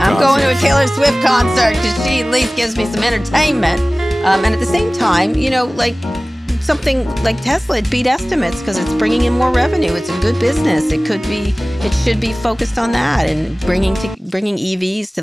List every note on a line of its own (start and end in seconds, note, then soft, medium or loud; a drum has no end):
0.04 0.38 A#2 medium
0.04 0.25 F3 medium
0.04 0.25 G#3 medium
0.04 0.25 A#3 medium
0.04 0.25 C#4 medium
0.04 0.25 G#4 medium
0.04 0.26 G#4 loud
0.04 kick soft
0.04 ride medium
0.27 0.43 C4 medium
0.38 0.71 F#2 loud
0.38 0.61 F4 loud
0.38 kick soft
0.38 snare medium
0.38 hi-hat pedal medium
0.38 ride medium
0.60 0.72 F3 medium
0.60 0.72 G#3 medium
0.60 0.72 A#3 medium
0.60 0.72 C#4 medium
0.60 0.77 G#4 medium
0.60 0.72 G#4 loud
0.60 ride medium
0.72 1.05 G#2 medium
0.72 0.86 A#4 loud
0.72 kick soft
0.85 0.99 G#4 loud
0.97 1.11 A#4 loud
1.05 1.39 A#2 loud
1.05 kick soft
1.05 snare medium
1.05 hi-hat pedal medium
1.05 ride medium
1.10 1.28 C5 loud
1.28 1.45 G#4 loud
1.28 ride soft
1.40 1.51 F2 medium
1.40 1.60 F3 medium
1.40 1.60 A3 medium
1.40 1.61 C4 medium
1.40 1.61 D#4 medium
1.40 1.61 F#4 medium
1.40 1.65 F#4 loud
1.40 kick soft
1.40 ride medium
1.51 1.61 D#2 medium
1.62 1.73 C2 medium
1.62 1.80 D#4 loud
1.74 2.07 C#2 medium
1.74 kick soft
1.74 snare medium
1.74 hi-hat pedal medium
1.74 ride medium
1.78 1.98 F4 loud
1.95 2.07 F3 medium
1.95 2.07 A3 medium
1.95 2.07 C4 medium
1.95 2.08 D#4 medium
1.95 2.67 D#4 medium
1.95 2.08 F#4 medium
1.95 ride medium
2.08 2.41 D#2 medium
2.08 kick soft
2.08 ride medium
2.41 2.62 F2 medium
2.41 kick soft
2.41 snare medium
2.41 hi-hat pedal medium
2.41 ride medium
2.63 muted upright bass stroke soft
2.63 ride medium
2.75 3.08 A#1 medium
2.75 2.95 F3 medium
2.75 2.86 F3 medium
2.75 2.95 G#3 medium
2.75 2.96 A#3 medium
2.75 2.87 A#3 medium
2.75 2.96 C#4 medium
2.75 2.96 G#4 medium
2.75 kick soft
2.75 ride medium
2.97 3.30 A#3 medium
2.97 3.30 C#4 medium
2.97 snare medium
2.97 ride medium
3.09 3.42 G#1 medium
3.09 hi-hat pedal medium
3.31 3.42 F3 medium
3.31 3.42 G#3 medium
3.31 3.43 A#3 medium
3.31 3.42 C4 medium
3.31 3.43 C#4 medium
3.31 3.43 D#4 medium
3.31 3.45 D#4 medium
3.43 3.76 C2 medium
3.43 3.63 C#4 medium
3.43 3.65 F4 medium
3.43 kick soft
3.43 snare soft
3.43 ride medium
3.65 3.88 C#4 medium
3.65 3.91 F4 medium
3.65 kick medium
3.77 4.10 C#2 medium
3.77 kick soft
3.77 hi-hat pedal soft
3.77 ride medium
3.91 3.98 D#4 medium
3.91 4.00 G4 medium
3.98 4.30 F4 medium
3.98 4.35 G#4 loud
4.11 4.31 F2 medium
4.11 kick soft
4.11 ride medium
4.32 4.64 C#4 medium
4.32 4.66 F4 loud
4.32 muted upright bass stroke soft
4.32 snare medium
4.45 4.78 D#2 medium
4.45 kick soft
4.45 hi-hat pedal medium
4.45 ride medium
4.66 4.78 F3 medium
4.66 4.79 G#3 medium
4.66 4.79 A#3 medium
4.66 4.98 C#4 medium
4.66 4.79 C#4 medium
4.66 5.02 F4 medium
4.66 4.79 G#4 medium
4.78 5.12 F2 medium
4.78 kick soft
4.78 ride medium
5.00 5.32 A#3 medium
5.00 5.36 D#4 medium
5.00 snare medium
5.00 ride medium
5.12 5.46 G#2 medium
5.12 hi-hat pedal medium
5.34 5.98 A#3 medium
5.34 5.99 C#4 medium
5.34 kick medium
5.34 ride soft
5.46 5.80 F#2 medium
5.46 kick soft
5.46 ride medium
5.80 6.14 F2 medium
5.80 kick soft
5.80 hi-hat pedal soft
5.80 ride medium
6.02 6.14 F#3 medium
6.02 6.14 A#3 medium
6.02 6.14 C#4 medium
6.02 6.14 D#4 medium
6.02 6.15 A#4 medium
6.02 ride soft
6.14 6.48 D#2 medium
6.14 kick soft
6.14 ride medium
6.48 6.81 C#2 medium
6.48 kick soft
6.48 hi-hat pedal medium
6.48 ride medium
6.70 snare soft
6.82 7.15 A#1 medium
6.82 kick soft
6.82 ride medium
7.05 7.48 G#3 medium
7.05 7.49 A#3 medium
7.05 7.49 C#4 medium
7.05 7.49 F4 medium
7.05 7.49 A#4 medium
7.16 7.49 C2 medium
7.16 kick soft
7.16 hi-hat pedal medium
7.16 ride medium
7.38 ride soft
7.50 7.83 A#1 medium
7.50 kick soft
7.50 ride medium
7.85 8.05 G#1 medium
7.85 kick soft
7.85 hi-hat pedal soft
7.85 ride medium
8.06 muted upright bass stroke soft
8.18 8.51 F#1 medium
8.18 8.39 F#3 medium
8.18 8.42 A#3 medium
8.18 kick soft
8.18 ride medium
8.40 8.71 A#3 medium
8.40 8.76 C#4 medium
8.52 8.72 C#2 medium
8.52 kick soft
8.52 hi-hat pedal medium
8.52 ride medium
8.73 9.18 F#3 medium
8.73 9.18 A#3 medium
8.73 8.85 C4 medium
8.73 9.18 C#4 medium
8.73 9.18 D#4 medium
8.73 8.87 D#4 medium
8.73 9.19 A#4 medium
8.73 snare soft
8.86 9.19 A#1 medium
8.86 9.06 A#3 medium
8.86 9.10 D#4 medium
8.86 kick soft
8.86 ride medium
9.07 9.18 C#4 medium
9.07 9.21 F4 medium
9.07 snare medium
9.18 9.53 D2 medium
9.18 9.39 C#4 medium
9.18 kick soft
9.18 hi-hat pedal medium
9.18 ride medium
9.22 9.43 F4 medium
9.41 9.47 C#4 medium
9.41 9.49 F4 medium
9.41 ride soft
9.53 9.87 D#2 medium
9.53 9.85 D#4 medium
9.53 9.90 G#4 loud
9.53 kick soft
9.53 ride medium
9.88 10.21 F2 medium
9.88 10.08 D#4 medium
9.88 10.09 F#4 medium
9.88 kick soft
9.88 hi-hat pedal medium
9.88 ride medium
10.09 10.41 C#4 medium
10.09 snare medium
10.09 ride soft
10.13 10.46 F4 loud
10.22 10.55 F#2 medium
10.22 kick soft
10.22 ride medium
10.33 snare soft
10.44 10.75 A#3 medium
10.44 10.80 D#4 medium
10.44 snare soft
10.56 10.76 G#2 medium
10.56 10.76 F#3 medium
10.56 10.76 A#3 medium
10.56 10.76 C#4 medium
10.56 10.76 D#4 medium
10.56 10.76 A#4 medium
10.56 kick soft
10.56 hi-hat pedal medium
10.56 ride medium
10.77 10.90 C4 medium
10.77 10.92 D#4 medium
10.77 muted upright bass stroke soft
10.77 ride soft
10.90 11.23 A#2 medium
10.90 11.11 A#3 medium
10.90 11.14 C#4 medium
10.90 kick soft
10.90 ride medium
11.14 11.44 D#4 medium
11.14 11.45 F#4 medium
11.23 11.35 D#2 medium
11.23 kick soft
11.23 snare soft
11.23 hi-hat pedal medium
11.23 ride medium
11.35 11.45 C#2 medium
11.45 11.57 A#1 medium
11.45 kick medium
11.45 ride soft
11.57 11.90 C#2 medium
11.57 11.78 G3 medium
11.57 11.78 B3 medium
11.57 11.78 D4 medium
11.57 11.78 E4 medium
11.57 11.78 B4 medium
11.57 kick soft
11.57 ride medium
11.80 12.09 F#3 medium
11.80 12.09 A#3 medium
11.80 12.10 C#4 medium
11.80 12.10 D#4 medium
11.80 12.10 A#4 medium
11.80 snare soft
11.92 12.25 C2 medium
11.92 kick soft
11.92 hi-hat pedal medium
11.92 ride medium
12.14 ride soft
12.25 12.58 A#1 medium
12.25 12.45 G#3 medium
12.25 12.45 A#3 medium
12.25 12.46 C#4 soft
12.25 12.46 F4 soft
12.25 12.46 A#4 medium
12.25 kick soft
12.25 ride medium
12.59 12.79 G#1 medium
12.59 kick soft
12.59 hi-hat pedal medium
12.59 ride medium
12.81 12.93 G#3 medium
12.81 12.93 A#3 medium
12.81 12.93 C#4 medium
12.81 12.93 F4 medium
12.81 12.93 A#4 medium
12.81 muted upright bass stroke soft
12.93 13.26 C2 medium
12.93 kick soft
12.93 snare soft
12.93 ride medium
13.15 kick medium
13.27 13.60 A#1 medium
13.27 kick soft
13.27 hi-hat pedal soft
13.27 ride medium
13.61 13.94 F1 medium
13.61 13.82 F3 medium
13.61 13.81 F#3 medium
13.61 13.81 C4 soft
13.61 13.81 D#4 medium
13.61 13.81 F4 soft
13.61 13.82 A4 medium
13.61 kick soft
13.61 ride medium
13.65 13.84 A3 medium
13.83 14.15 A3 medium
13.83 14.15 C4 medium
13.83 kick medium
13.95 14.15 A1 medium
13.95 hi-hat pedal medium
13.95 ride medium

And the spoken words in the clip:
I'm concert. going to a Taylor Swift concert because she at least gives me some entertainment. Um, and at the same time, you know, like something like Tesla, it beat estimates because it's bringing in more revenue. It's a good business. It could be, it should be focused on that and bringing to bringing EVs to